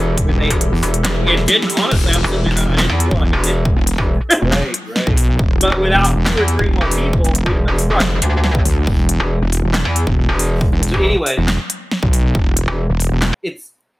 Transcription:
Already playing: E1 E3 E4 G4 A4
0.18 kick, closed hi-hat
0.29 E1
0.50 E1, kick, closed hi-hat
0.61 closed hi-hat
0.72 E1
0.83 E1, open hi-hat
0.94 closed hi-hat
1.05 snare, clap, closed hi-hat
1.37 snare
1.48 snare, closed hi-hat
1.62 snare
1.70 open hi-hat
1.77 snare
1.91 E1, kick, crash
2.13 closed hi-hat
2.24 E1
2.46 E1
2.57 open hi-hat
2.68 E1
2.78 snare, clap
2.90 E2
3.00 closed hi-hat
3.11 E1, kick
3.33 E1
3.44 open hi-hat
3.65 kick
3.76 E1
3.87 closed hi-hat
3.98 E1, kick
4.31 open hi-hat
4.42 E1
4.52 snare, clap
4.74 closed hi-hat
4.96 snare
5.07 B1, kick
5.17 open hi-hat
5.39 E1, kick
5.61 closed hi-hat
5.72 E1
5.94 E1
6.04 open hi-hat
6.16 E1
6.26 snare, clap
6.37 E2
6.48 closed hi-hat
6.59 E1, kick
6.81 E1
6.91 open hi-hat
7.13 kick
7.24 E1, closed hi-hat
7.35 closed hi-hat
7.46 E1, kick
7.68 E1
7.78 open hi-hat
8.00 F1, snare, clap
8.22 D2, closed hi-hat
8.44 snare
8.55 kick
8.65 D2, open hi-hat
8.87 E1, kick
9.09 closed hi-hat
9.20 E1
9.42 E1
9.52 open hi-hat
9.63 E1
9.74 snare, clap
9.85 E2
9.96 closed hi-hat
10.07 E1, kick
10.29 E1
10.39 open hi-hat
10.61 kick
10.72 E1
10.83 closed hi-hat
10.94 E1, kick
11.26 open hi-hat
11.37 E1
11.48 snare, clap
11.70 closed hi-hat
11.91 snare
12.03 B1, kick
12.13 open hi-hat
12.35 E1, kick
12.57 closed hi-hat
12.68 E1
12.90 E1
13.00 open hi-hat
13.11 E1
13.22 snare, clap

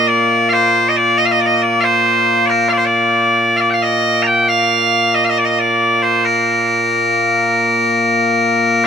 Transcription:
Already playing: A#2 A#3
0.08 D5
0.49 C5 F5
0.89 D#5
0.96 D5
1.18 D#5
1.25 F5
1.31 D#5
1.40 D5
1.46 D#5
1.54 D#5
1.62 D5
1.80 C5 F5
2.46 A#4 D5
2.69 D5 F5
2.78 C5
2.86 D5
3.57 D5 F5
3.70 F5 G5
3.82 D#5
4.23 G5 A#5
4.48 F5
5.14 D#5
5.25 F5
5.29 D#5
5.38 D5
5.45 D#5
5.49 D#5
5.59 D5
6.03 C5
6.25 A#4

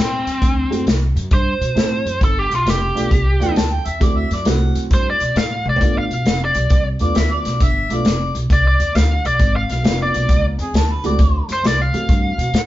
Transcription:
Already playing: A2
0.00 C4
0.26 F#2, closed hi-hat
0.42 D2, kick, closed hi-hat
0.70 F#2 A3 C4 E4 F#4, closed hi-hat
0.86 C2, snare, closed hi-hat
1.16 F#2, closed hi-hat
1.31 G2 C5, kick, closed hi-hat
1.61 B2, closed hi-hat
1.75 A2 A3 C4 E4 A4, snare, closed hi-hat
2.06 F#2, closed hi-hat
2.21 G1 A4, kick, closed hi-hat
2.39 G4
2.50 B1, closed hi-hat
2.55 F4
2.66 F1 G4, snare, closed hi-hat
2.95 B1 A3 B3 D4 F4, closed hi-hat
3.11 C2, kick, closed hi-hat
3.39 E2 A3 B3 D4 F4 G5, closed hi-hat
3.56 D2 A5, snare, closed hi-hat
3.73 G5
3.85 E2 E5, closed hi-hat
4.00 D2 A3 C4 E4 F#4 D5, kick, closed hi-hat
4.17 E5
4.31 F#2 D5, snare, closed hi-hat
4.45 C2 A3 C4 E4 F#4 F#5, snare, closed hi-hat
4.75 F#2, closed hi-hat
4.91 G2 C5, kick, snare, closed hi-hat
5.10 D5
5.20 B2, closed hi-hat
5.36 A2 F5, snare, closed hi-hat
5.65 A1, high tom
5.69 D5
5.76 floor tom
5.81 G1 A3 B3 D4 F4, kick, closed hi-hat
5.98 F5
6.10 B1, closed hi-hat
6.26 F1, snare, closed hi-hat
6.45 D5
6.55 B1, closed hi-hat
6.70 C2, kick, snare, closed hi-hat
6.99 E2 A3 B3 D4 F4 D5, closed hi-hat
7.15 D2 E5, snare, closed hi-hat
7.32 D5
7.45 B1, snare, closed hi-hat
7.60 G1 E5, kick, closed hi-hat
7.90 B1 A3 B3 D4 F4 D5, closed hi-hat
8.04 F1, snare, closed hi-hat
8.35 B1, closed hi-hat
8.50 C2 D5, kick, snare, closed hi-hat
8.67 D5
8.80 E2, closed hi-hat
8.95 D2 F5, snare, closed hi-hat
9.25 B1 D5, closed hi-hat
9.39 G#1, kick, closed hi-hat
9.56 F5
9.69 B1, snare, closed hi-hat
9.83 F1 A#3 B3 D4 F4, snare, closed hi-hat
10.03 D5
10.14 B1, closed hi-hat
10.29 C#2, kick, closed hi-hat
10.59 F2 G#4, closed hi-hat
10.73 D2 A4, snare, closed hi-hat
10.91 B4
11.04 C#2 A3 C4 E4 F#4 D5, closed hi-hat
11.19 D2, kick, closed hi-hat
11.48 F#2, snare, closed hi-hat
11.53 C5
11.63 C2, snare, closed hi-hat
11.68 D5
11.82 F5
11.93 F#2 E3 A3 C4 F#4, closed hi-hat
12.09 G2, kick, closed hi-hat
12.38 B2, closed hi-hat
12.53 A2, snare, closed hi-hat

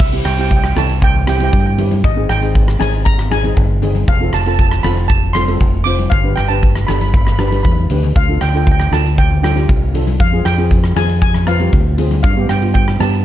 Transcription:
0.00 C2 E5, kick, crash
0.12 C4 E4 G4
0.25 C2 G5, cross-stick, closed hi-hat
0.33 G5
0.38 C4 E4 G4 G5, closed hi-hat
0.49 G5, kick, closed hi-hat
0.57 G5
0.64 G5, cross-stick
0.76 C2 C4 E4 A4 A5, cross-stick, closed hi-hat, low conga
0.89 closed hi-hat
1.02 G5, kick, closed hi-hat
1.14 low conga
1.26 C4 E4 G4 G5, cross-stick, closed hi-hat
1.37 C4 E4 G4 G5, closed hi-hat, high conga
1.44 G5
1.52 G2 G5, kick, closed hi-hat
1.60 G5
1.66 G5
1.77 C4 E4 G4, closed hi-hat, low conga
1.91 closed hi-hat, high conga
2.04 G#1 D#5, kick, closed hi-hat
2.16 C4 D#4 G#4
2.29 G#1 G5, cross-stick, closed hi-hat
2.41 C4 D#4 G#4, closed hi-hat
2.55 kick, closed hi-hat
2.68 cross-stick
2.79 G#1 C4 D#4 G#4 G#5, cross-stick, closed hi-hat, low conga
2.93 closed hi-hat
3.05 A#5, kick, closed hi-hat
3.18 cross-stick, low conga
3.31 C4 D#4 G#4 G#5, cross-stick, closed hi-hat, high conga
3.44 C4 D#4 G#4, closed hi-hat, high conga
3.57 G1, kick, closed hi-hat
3.82 C4 D#4 G#4, closed hi-hat, low conga
3.95 closed hi-hat, high conga
4.08 F1 F5, kick, closed hi-hat
4.20 C4 F4 A4
4.33 F1 A5, cross-stick, closed hi-hat
4.41 A5
4.46 C4 F4 A4 A5, closed hi-hat
4.55 A5
4.59 A5, kick, closed hi-hat
4.69 A5, cross-stick
4.83 F1 C4 F4 A4 B5, cross-stick, closed hi-hat, low conga
4.97 closed hi-hat
5.08 A5, kick, closed hi-hat
5.33 C4 F4 A4 C6, cross-stick, closed hi-hat, high conga
5.48 C4 F4 A4, closed hi-hat, high conga
5.60 F1, kick, closed hi-hat
5.84 C4 F4 C5 D6, closed hi-hat, low conga
5.98 closed hi-hat, high conga
6.10 G1 F5, kick, closed hi-hat
6.24 D4 G4 B4
6.36 G1 G5, cross-stick, closed hi-hat
6.48 D4 G4 B4 A5, closed hi-hat
6.63 kick, closed hi-hat
6.75 cross-stick
6.87 G1 D4 G4 A4 B5, cross-stick, closed hi-hat, low conga
6.93 B5
7.01 B5, closed hi-hat, high conga
7.09 B5
7.14 B5, kick, closed hi-hat
7.25 B5, cross-stick, low conga
7.32 B5
7.39 D4 G4 B4 B5, cross-stick, closed hi-hat, high conga
7.48 D4 B5, high conga
7.52 G4 B4, closed hi-hat
7.56 B5
7.63 E2 B5, kick, closed hi-hat, high conga
7.72 B5
7.78 high conga
7.90 D2 D4 G4 B4, closed hi-hat, low conga
8.03 closed hi-hat, low conga
8.15 D2 F5, kick, closed hi-hat
8.29 D4 F4 A4
8.41 D2 G5, cross-stick, closed hi-hat
8.49 G5
8.54 D4 F4 A4 G5, closed hi-hat
8.64 G5, kick, closed hi-hat
8.71 G5
8.80 G5, cross-stick
8.91 D2 D4 F4 A4 A5, cross-stick, closed hi-hat, low conga
9.06 closed hi-hat
9.18 G5, kick, closed hi-hat
9.31 low conga
9.42 D4 F4 A4 G5, cross-stick, closed hi-hat, high conga
9.56 D4 F4 G4, closed hi-hat, high conga
9.69 C2, kick, closed hi-hat
9.94 D4 F4 A4, closed hi-hat, low conga
10.07 closed hi-hat, high conga
10.20 F2 F5, kick, closed hi-hat
10.32 C4 F4 G#4
10.45 F2 G5, cross-stick, closed hi-hat
10.58 C4 F4 G#4, closed hi-hat
10.71 kick, closed hi-hat
10.84 cross-stick
10.96 F2 C4 F4 G#4 G#5, cross-stick, closed hi-hat, low conga
11.09 closed hi-hat
11.21 G#5, kick, closed hi-hat
11.34 cross-stick, low conga
11.47 C4 F4 B4 F5, cross-stick, closed hi-hat, high conga
11.60 C4 F4 G4, closed hi-hat, high conga
11.73 D2, kick, closed hi-hat
11.98 C4 F4 G#4, closed hi-hat, low conga
12.11 closed hi-hat, high conga
12.23 G2 F5, kick, closed hi-hat
12.36 B3 D4 G4
12.49 G2 G5, cross-stick, closed hi-hat
12.61 B3 D4 F4, closed hi-hat
12.74 G5, kick, closed hi-hat
12.88 cross-stick
12.99 G2 B3 D4 G4 A5, cross-stick, closed hi-hat, low conga
13.13 closed hi-hat

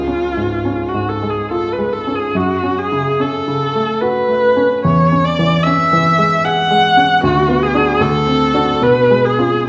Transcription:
Already playing: C#2 F4
0.08 C#4
0.37 G#2
0.65 C#4
0.88 F#4
0.94 G#2
1.09 A4
1.22 G#3
1.30 G#4
1.51 F4 A4
1.73 B4
1.79 G#3
1.93 A4
2.07 C#4
2.15 G#4
2.35 F#2 F#4
2.63 C#4
2.78 G#4
2.92 C#3
3.20 C#4 A4
3.48 C#3
3.75 A3
4.01 F#4 B4
4.28 A3
4.57 C#4
4.85 E2 C#5
5.12 C#4
5.24 D5
5.39 E3
5.63 C#4 E5
5.93 E3
6.18 G#3
6.45 G#4 F#5
6.71 G#3
6.97 C#4
7.23 D2 F#4
7.49 B3
7.63 G#4
7.75 D4 F#4
8.00 D2 A4
8.26 C4
8.54 D4 F#4
8.82 B2 B4
9.10 G#3
9.25 G#4
9.38 C#4 F4

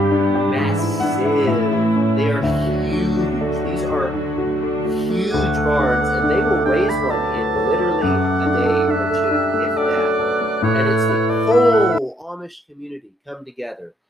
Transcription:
Already playing: G2 G3 D4 G4 B5
0.11 B3 D4
0.34 D4 G4
0.56 G#2 E3 E4
0.78 G#3 E4
1.00 B3 D4 F#5
1.25 D4 E4
1.47 A2 C#3 C#4 E5
1.72 E3 E4
1.95 A3 C#4
2.18 C#4 E4
2.42 D2 D3 F#3 D4 F#4 E5
2.66 F#3 F#4
2.92 A3 D4
3.17 D4 F#4
3.41 A3 A4 D5
3.65 F#3 F#4
3.89 D3 A4
4.13 F#3 D4
4.38 A3 F#4
4.62 A3 D4
4.85 A3 F#4
5.09 F#3 A3
5.31 D2 A3 A4 F#5 D6
5.56 A4
5.77 B3 D4
6.01 A4
6.20 A3 D4
6.46 A4
6.65 D4 G5
6.89 A3 B5
7.09 F#3 A4 B4 A5 D6
7.35 A3
7.56 F#3 A4
7.79 A3
8.01 F#2 A3 A4 F#5
8.24 A4
8.45 A3 D4
8.66 A4
8.88 A3 D4 E5 F#6
9.10 A4
9.31 G3 D4
9.54 A3
9.76 F#3 A4 D5 F#6
9.97 A3
10.19 A4 B4
10.41 A3
10.62 A2 C#5
10.66 A3
10.86 A4
11.09 E4
11.29 A4 D5
11.51 B3 E4 E5 E6
11.73 A4 F#5
11.92 E4 E5

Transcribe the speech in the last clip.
massive. They are huge. These are huge barns, and they will raise one in literally a day or two, if that and it's the whole Amish community come together